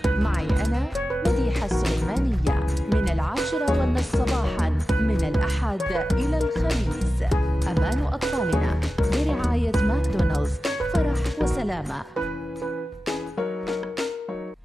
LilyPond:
<<
  \new Staff \with { instrumentName = "Steel pan" } { \time 4/4 \key cis \dorian \tempo 4 = 99 b'16 r8 b'16 r8 cis''16 b'16 ais'16 r8 fis'16 r4 | gis'8 r16 b'16 r8 b'16 b'16 gis'16 r8 ais'16 r4 | b'16 r8 b'16 r8 cis''16 b'16 ais'16 r16 ais'16 r4 r16 | gis'8 r16 b'16 r8 b'16 b'16 gis'16 r8 ais'16 r4 |
b'16 r8 b'16 r8 cis''16 b'16 ais'16 r8 fis'16 r4 | b'8 r16 b'16 r8 gis'16 r16 ais'16 r16 ais'16 r16 ais'8. r16 | }
  \new Staff \with { instrumentName = "Grand piano" } { \time 4/4 \key cis \dorian <e cis' b'>8. <e cis' b'>16 r4 <dis b ais'>16 r8 <dis b ais'>16 r16 <dis b ais'>16 r8 | <e cis' b'>8. <e cis' b'>16 r4 <fis dis' cis''>16 r8 <fis dis' cis''>16 r16 <fis dis' cis''>16 r8 | <e cis' b'>8. <e cis' b'>16 r4 <dis b ais'>16 r8 <dis b ais'>16 r16 <dis b ais'>16 r8 | <e cis' b'>8. <e cis' b'>16 r4 <fis dis' cis''>16 r8 <fis dis' cis''>16 r16 <fis dis' cis''>16 r8 |
<e cis' b'>8. <e cis' b'>16 r4 <dis b ais'>16 r8 <dis b ais'>16 r4 | <e cis' b'>8. <e cis' b'>16 r8 <e cis' b'>16 r16 <fis dis' cis''>8 <fis dis' cis''>16 r8. <fis dis' cis''>16 r16 | }
  \new Staff \with { instrumentName = "FM bass" } { \clef bass \time 4/4 \key cis \dorian cis,8. cis,8. r8 b,,8. ais,,8. b,,8 | cis,8. cis,8. r8 dis,8. cis,8. dis,8 | cis,8. cis,8. r8 b,,8. ais,,8. b,,8 | cis,8. cis,8. r8 dis,8. cis,8. dis,8 |
cis,8. cis,8. r8 b,,8. ais,,16 r4 | r1 | }
  \new DrumStaff \with { instrumentName = "Drums" } \drummode { \time 4/4 <hh bd>8 hh16 bd16 hh8 hh8 <hh bd>8 <hh sn>16 ss16 <hh sn>8 hh8 | <hh bd>8 hh16 bd16 hh8 <hh sn>8 hh8 <hh sn>16 <bd ss>16 <hh sn>8 hh8 | <hh bd>8 hh16 bd16 hh8 hh8 <hh bd>8 hh16 ss16 <hh sn>8 hh8 | <hh bd>8 hh16 bd16 hh8 <hh sn>8 hh8 <hh sn>16 <bd ss>16 <hh sn>8 hh8 |
<hh bd>8 hh16 bd16 hh8 <hh sn>8 <hh bd>8 <hh sn>16 ss16 r4 | r4 r8 sn8 r8 sn16 ss16 sn4 | }
>>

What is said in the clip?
معي أنا مديحة السليمانية. من العاشرة والنصف صباحا من الأحد إلى الخميس. أمان أطفالنا. برعاية ماكدونالدز. فرح وسلامة.